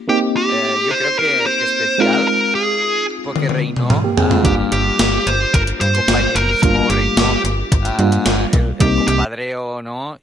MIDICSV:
0, 0, Header, 1, 5, 480
1, 0, Start_track
1, 0, Tempo, 545455
1, 72, Time_signature, 4, 2, 24, 8
1, 8148, End_track
2, 0, Start_track
2, 0, Title_t, "Lead electric guitar"
2, 0, Program_c, 0, 29
2, 81, Note_on_c, 0, 67, 88
2, 145, Note_off_c, 0, 67, 0
2, 322, Note_on_c, 0, 67, 76
2, 799, Note_on_c, 0, 72, 84
2, 811, Note_off_c, 0, 67, 0
2, 1041, Note_off_c, 0, 72, 0
2, 1045, Note_on_c, 0, 70, 92
2, 1285, Note_off_c, 0, 70, 0
2, 1288, Note_on_c, 0, 72, 89
2, 1762, Note_on_c, 0, 70, 81
2, 1774, Note_off_c, 0, 72, 0
2, 1994, Note_off_c, 0, 70, 0
2, 2005, Note_on_c, 0, 70, 82
2, 2241, Note_off_c, 0, 70, 0
2, 2245, Note_on_c, 0, 68, 68
2, 2685, Note_off_c, 0, 68, 0
2, 3916, Note_on_c, 0, 67, 83
2, 3980, Note_off_c, 0, 67, 0
2, 4156, Note_on_c, 0, 67, 77
2, 4638, Note_on_c, 0, 72, 81
2, 4648, Note_off_c, 0, 67, 0
2, 4873, Note_on_c, 0, 70, 89
2, 4882, Note_off_c, 0, 72, 0
2, 4937, Note_off_c, 0, 70, 0
2, 5111, Note_on_c, 0, 72, 98
2, 5597, Note_on_c, 0, 70, 78
2, 5606, Note_off_c, 0, 72, 0
2, 5824, Note_off_c, 0, 70, 0
2, 5835, Note_on_c, 0, 70, 81
2, 6074, Note_off_c, 0, 70, 0
2, 6077, Note_on_c, 0, 67, 69
2, 6521, Note_off_c, 0, 67, 0
2, 7753, Note_on_c, 0, 67, 80
2, 7979, Note_off_c, 0, 67, 0
2, 7989, Note_on_c, 0, 67, 79
2, 8148, Note_off_c, 0, 67, 0
2, 8148, End_track
3, 0, Start_track
3, 0, Title_t, "FM electric piano"
3, 0, Program_c, 1, 5
3, 0, Control_c, 1, 64, 127
3, 67, Note_on_c, 1, 58, 59
3, 75, Note_on_c, 1, 60, 53
3, 81, Note_on_c, 1, 63, 52
3, 83, Control_c, 1, 64, 0
3, 87, Note_on_c, 1, 67, 65
3, 247, Control_c, 1, 64, 127
3, 1716, Note_off_c, 1, 58, 0
3, 1720, Note_off_c, 1, 60, 0
3, 1723, Note_off_c, 1, 63, 0
3, 1726, Note_off_c, 1, 67, 0
3, 1745, Note_on_c, 1, 56, 60
3, 1752, Note_on_c, 1, 60, 55
3, 1759, Note_on_c, 1, 63, 53
3, 1763, Control_c, 1, 64, 0
3, 1766, Note_on_c, 1, 65, 65
3, 1940, Control_c, 1, 64, 127
3, 3395, Note_off_c, 1, 56, 0
3, 3398, Note_off_c, 1, 60, 0
3, 3402, Note_off_c, 1, 63, 0
3, 3406, Note_off_c, 1, 65, 0
3, 3557, Note_on_c, 1, 67, 53
3, 3561, Note_on_c, 1, 58, 44
3, 3668, Note_off_c, 1, 67, 0
3, 3671, Note_off_c, 1, 58, 0
3, 3672, Note_on_c, 1, 68, 64
3, 3676, Note_on_c, 1, 60, 50
3, 3786, Note_off_c, 1, 68, 0
3, 3788, Note_off_c, 1, 60, 0
3, 3790, Note_on_c, 1, 65, 50
3, 3796, Note_on_c, 1, 56, 42
3, 3899, Note_on_c, 1, 55, 57
3, 3906, Note_on_c, 1, 58, 53
3, 3910, Note_off_c, 1, 65, 0
3, 3914, Note_on_c, 1, 62, 54
3, 3921, Note_on_c, 1, 65, 60
3, 3925, Control_c, 1, 64, 0
3, 4022, Note_off_c, 1, 56, 0
3, 4080, Control_c, 1, 64, 127
3, 5790, Note_off_c, 1, 55, 0
3, 5794, Note_off_c, 1, 58, 0
3, 5798, Note_off_c, 1, 62, 0
3, 5801, Note_off_c, 1, 65, 0
3, 5826, Note_on_c, 1, 55, 61
3, 5832, Note_on_c, 1, 58, 51
3, 5839, Note_on_c, 1, 62, 50
3, 5848, Note_on_c, 1, 65, 65
3, 7005, Note_off_c, 1, 55, 0
3, 7008, Note_off_c, 1, 58, 0
3, 7011, Note_off_c, 1, 62, 0
3, 7016, Note_off_c, 1, 65, 0
3, 7027, Note_on_c, 1, 55, 51
3, 7031, Note_on_c, 1, 58, 45
3, 7034, Note_on_c, 1, 62, 50
3, 7038, Note_on_c, 1, 65, 60
3, 7730, Note_off_c, 1, 55, 0
3, 7736, Note_off_c, 1, 58, 0
3, 7741, Note_on_c, 1, 55, 60
3, 7747, Note_on_c, 1, 58, 53
3, 7753, Note_off_c, 1, 62, 0
3, 7755, Note_off_c, 1, 65, 0
3, 7756, Note_on_c, 1, 60, 54
3, 7762, Note_on_c, 1, 63, 61
3, 7764, Control_c, 1, 64, 0
3, 7940, Control_c, 1, 64, 127
3, 8148, Note_off_c, 1, 55, 0
3, 8148, Note_off_c, 1, 58, 0
3, 8148, Note_off_c, 1, 60, 0
3, 8148, Note_off_c, 1, 63, 0
3, 8148, End_track
4, 0, Start_track
4, 0, Title_t, "FM bass"
4, 0, Program_c, 2, 39
4, 3913, Note_on_c, 2, 31, 92
4, 4085, Note_off_c, 2, 31, 0
4, 4156, Note_on_c, 2, 31, 86
4, 4327, Note_off_c, 2, 31, 0
4, 4397, Note_on_c, 2, 31, 94
4, 4568, Note_off_c, 2, 31, 0
4, 4635, Note_on_c, 2, 31, 91
4, 4807, Note_off_c, 2, 31, 0
4, 4875, Note_on_c, 2, 31, 88
4, 5047, Note_off_c, 2, 31, 0
4, 5114, Note_on_c, 2, 43, 88
4, 5286, Note_off_c, 2, 43, 0
4, 5351, Note_on_c, 2, 31, 86
4, 5524, Note_off_c, 2, 31, 0
4, 5591, Note_on_c, 2, 30, 89
4, 5764, Note_off_c, 2, 30, 0
4, 5833, Note_on_c, 2, 31, 99
4, 6006, Note_off_c, 2, 31, 0
4, 6070, Note_on_c, 2, 31, 94
4, 6243, Note_off_c, 2, 31, 0
4, 6309, Note_on_c, 2, 31, 96
4, 6483, Note_off_c, 2, 31, 0
4, 6549, Note_on_c, 2, 31, 84
4, 6723, Note_off_c, 2, 31, 0
4, 6793, Note_on_c, 2, 31, 92
4, 6965, Note_off_c, 2, 31, 0
4, 7030, Note_on_c, 2, 43, 90
4, 7203, Note_off_c, 2, 43, 0
4, 7270, Note_on_c, 2, 31, 95
4, 7443, Note_off_c, 2, 31, 0
4, 7510, Note_on_c, 2, 35, 80
4, 7683, Note_off_c, 2, 35, 0
4, 7750, Note_on_c, 2, 36, 102
4, 7923, Note_off_c, 2, 36, 0
4, 7988, Note_on_c, 2, 36, 96
4, 8148, Note_off_c, 2, 36, 0
4, 8148, End_track
5, 0, Start_track
5, 0, Title_t, "Drums"
5, 2953, Note_on_c, 9, 48, 49
5, 3041, Note_off_c, 9, 48, 0
5, 3073, Note_on_c, 9, 48, 47
5, 3161, Note_off_c, 9, 48, 0
5, 3313, Note_on_c, 9, 47, 56
5, 3401, Note_off_c, 9, 47, 0
5, 3433, Note_on_c, 9, 45, 76
5, 3521, Note_off_c, 9, 45, 0
5, 3674, Note_on_c, 9, 43, 86
5, 3762, Note_off_c, 9, 43, 0
5, 3793, Note_on_c, 9, 43, 77
5, 3881, Note_off_c, 9, 43, 0
5, 3913, Note_on_c, 9, 36, 104
5, 3914, Note_on_c, 9, 42, 81
5, 4001, Note_off_c, 9, 36, 0
5, 4002, Note_off_c, 9, 42, 0
5, 4153, Note_on_c, 9, 42, 64
5, 4241, Note_off_c, 9, 42, 0
5, 4394, Note_on_c, 9, 42, 83
5, 4395, Note_on_c, 9, 38, 102
5, 4482, Note_off_c, 9, 42, 0
5, 4483, Note_off_c, 9, 38, 0
5, 4637, Note_on_c, 9, 42, 63
5, 4725, Note_off_c, 9, 42, 0
5, 4875, Note_on_c, 9, 36, 84
5, 4876, Note_on_c, 9, 42, 77
5, 4963, Note_off_c, 9, 36, 0
5, 4964, Note_off_c, 9, 42, 0
5, 4993, Note_on_c, 9, 42, 52
5, 5081, Note_off_c, 9, 42, 0
5, 5113, Note_on_c, 9, 42, 57
5, 5201, Note_off_c, 9, 42, 0
5, 5233, Note_on_c, 9, 42, 42
5, 5321, Note_off_c, 9, 42, 0
5, 5353, Note_on_c, 9, 38, 94
5, 5354, Note_on_c, 9, 42, 91
5, 5441, Note_off_c, 9, 38, 0
5, 5442, Note_off_c, 9, 42, 0
5, 5594, Note_on_c, 9, 42, 68
5, 5682, Note_off_c, 9, 42, 0
5, 5833, Note_on_c, 9, 36, 99
5, 5834, Note_on_c, 9, 42, 82
5, 5921, Note_off_c, 9, 36, 0
5, 5922, Note_off_c, 9, 42, 0
5, 6071, Note_on_c, 9, 42, 63
5, 6159, Note_off_c, 9, 42, 0
5, 6311, Note_on_c, 9, 42, 86
5, 6312, Note_on_c, 9, 38, 108
5, 6399, Note_off_c, 9, 42, 0
5, 6400, Note_off_c, 9, 38, 0
5, 6554, Note_on_c, 9, 42, 64
5, 6642, Note_off_c, 9, 42, 0
5, 6792, Note_on_c, 9, 36, 83
5, 6793, Note_on_c, 9, 42, 75
5, 6880, Note_off_c, 9, 36, 0
5, 6881, Note_off_c, 9, 42, 0
5, 6909, Note_on_c, 9, 42, 51
5, 6997, Note_off_c, 9, 42, 0
5, 7028, Note_on_c, 9, 42, 55
5, 7116, Note_off_c, 9, 42, 0
5, 7147, Note_on_c, 9, 42, 44
5, 7235, Note_off_c, 9, 42, 0
5, 7266, Note_on_c, 9, 38, 96
5, 7268, Note_on_c, 9, 42, 90
5, 7354, Note_off_c, 9, 38, 0
5, 7356, Note_off_c, 9, 42, 0
5, 7506, Note_on_c, 9, 42, 66
5, 7509, Note_on_c, 9, 36, 81
5, 7594, Note_off_c, 9, 42, 0
5, 7597, Note_off_c, 9, 36, 0
5, 7747, Note_on_c, 9, 42, 78
5, 7750, Note_on_c, 9, 36, 99
5, 7835, Note_off_c, 9, 42, 0
5, 7838, Note_off_c, 9, 36, 0
5, 7988, Note_on_c, 9, 42, 67
5, 8076, Note_off_c, 9, 42, 0
5, 8148, End_track
0, 0, End_of_file